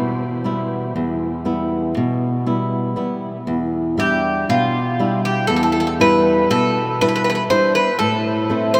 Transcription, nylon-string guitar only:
0.00 0.93 B2 medium
0.00 0.24 G3 soft
0.00 0.25 B3 soft
0.00 0.25 E4 medium
0.44 1.25 G3 soft
0.44 1.25 B3 soft
0.44 1.26 E4 medium
0.96 1.93 E2 medium
1.45 2.26 G3 soft
1.45 2.26 B3 soft
1.45 2.26 E4 soft
1.97 2.94 B2 medium
2.46 2.95 G3 soft
2.46 2.95 B3 soft
2.46 2.96 E4 medium
2.96 3.37 G3 soft
2.96 3.37 B3 soft
2.96 3.37 E4 soft
3.47 4.45 E2 medium
3.97 4.78 G3 soft
3.97 4.78 D4 soft
3.97 4.79 E5 medium
4.49 5.46 B2 medium
4.99 5.79 G3 soft
4.99 5.80 D4 soft
4.99 5.80 E4 medium
5.50 6.46 E2 medium
6.00 6.80 G3 soft
6.00 6.80 D4 soft
6.00 6.80 E4 medium
6.50 7.47 B2 medium
7.01 7.49 G3 medium
7.01 7.49 D4 soft
7.01 7.49 E4 medium
7.50 7.90 G3 soft
7.50 7.90 D4 soft
7.50 7.90 E4 medium
8.00 8.79 A2 medium
8.50 8.79 A3 medium
8.50 8.79 C4 soft
8.50 8.79 E4 medium

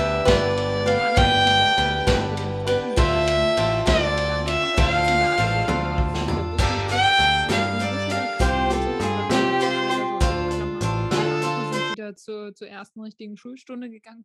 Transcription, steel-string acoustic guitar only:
0.00 0.24 G3 medium
0.00 0.24 B3 medium
0.00 0.24 D4 medium
0.00 0.24 B4 medium
0.25 0.87 G2 medium
0.25 0.87 D3 medium
0.25 0.86 G3 medium
0.25 0.85 B3 medium
0.25 0.86 D4 medium
0.25 0.85 B4 medium
0.86 1.15 G3 soft
0.86 1.16 B3 medium
0.86 1.16 D4 medium
0.86 1.16 B4 medium
1.16 1.77 G2 medium
1.16 1.77 D3 medium
1.16 1.76 G3 medium
1.16 1.77 B3 medium
1.16 1.78 D4 medium
1.16 1.77 B4 medium
1.77 2.06 G3 medium
1.77 2.06 B3 medium
1.77 2.06 D4 medium
1.77 2.05 B4 medium
2.07 2.68 G2 medium
2.07 2.67 D3 medium
2.07 2.68 G3 medium
2.07 2.67 B3 medium
2.07 2.67 D4 medium
2.07 2.65 B4 medium
2.67 2.96 G3 soft
2.67 2.97 B3 medium
2.67 2.96 D4 medium
2.67 2.97 B4 medium
2.96 3.87 D3 medium
2.96 3.56 F3 loud
2.96 3.57 D4 medium
2.96 3.57 F4 medium
2.96 3.58 A4 medium
3.57 3.86 F3 medium
3.57 3.85 D4 medium
3.57 3.85 F4 medium
3.57 3.84 A4 medium
3.86 4.48 D3 medium
3.86 4.47 F3 medium
3.86 4.48 D4 medium
3.86 4.46 F4 medium
3.86 4.47 A4 medium
4.47 4.76 D4 medium
4.47 4.77 F4 medium
4.47 4.77 A4 medium
4.77 5.37 D3 medium
4.77 5.37 F3 medium
4.77 5.38 D4 medium
4.77 5.38 F4 loud
4.77 5.38 A4 medium
5.38 5.68 F3 medium
5.38 5.67 D4 medium
5.38 5.67 F4 medium
5.38 5.67 A4 medium
5.68 6.29 D3 medium
5.68 6.29 F3 medium
5.68 6.29 D4 medium
5.68 6.28 F4 medium
5.68 6.27 A4 medium
6.28 6.59 D4 medium
6.28 6.59 F4 medium
6.28 6.58 A4 medium
6.59 6.89 G2 medium
6.59 6.89 D3 medium
6.59 6.89 G3 medium
6.59 6.88 A#3 medium
6.59 6.87 D4 medium
6.59 6.87 A4 loud
6.88 7.16 G3 soft
6.88 7.17 A#3 soft
6.88 7.17 D4 medium
6.88 7.18 A4 soft
7.17 7.48 G3 medium
7.17 7.48 A#3 medium
7.17 7.47 D4 medium
7.17 7.47 A4 medium
7.49 7.79 G2 medium
7.49 7.80 D3 medium
7.49 7.78 G3 medium
7.49 7.79 A#3 medium
7.49 7.79 D4 medium
7.49 7.79 A4 medium
7.79 8.09 G3 medium
7.79 8.10 A#3 medium
7.79 8.09 D4 medium
7.79 8.09 A4 medium
8.10 8.40 G3 soft
8.10 8.40 A#3 soft
8.10 8.40 D4 soft
8.10 8.40 A4 medium
8.39 8.70 C3 medium
8.39 8.70 F3 medium
8.39 8.70 C4 medium
8.39 8.69 F4 medium
8.39 8.69 G4 medium
8.70 9.00 C4 soft
8.70 9.00 F4 soft
8.70 9.00 G4 medium
9.00 9.30 F3 medium
9.00 9.30 C4 medium
9.00 9.30 F4 medium
9.30 9.61 C3 soft
9.30 9.59 F3 medium
9.30 9.59 C4 medium
9.30 9.60 F4 medium
9.30 9.60 G4 medium
9.60 9.90 F3 medium
9.60 9.91 C4 medium
9.60 9.89 F4 medium
9.60 9.89 G4 medium
9.90 10.21 C4 soft
9.90 10.20 F4 soft
9.90 10.21 G4 medium
10.20 10.51 D3 medium
10.20 10.51 F3 loud
10.20 10.51 D4 loud
10.20 10.51 F4 loud
10.20 10.50 A4 loud
10.51 10.82 D4 medium
10.51 10.82 F4 medium
10.51 10.82 A4 medium
10.82 11.12 F3 medium
10.82 11.12 D4 medium
10.82 11.11 F4 medium
10.82 11.11 A4 medium
11.12 11.43 D3 medium
11.12 11.41 F3 medium
11.12 11.41 D4 medium
11.12 11.42 F4 medium
11.12 11.42 A4 medium
11.42 11.73 F3 medium
11.42 11.73 D4 medium
11.42 11.72 F4 medium
11.42 11.71 A4 medium
11.72 11.94 D4 medium
11.72 11.94 F4 soft
11.72 11.94 A4 medium

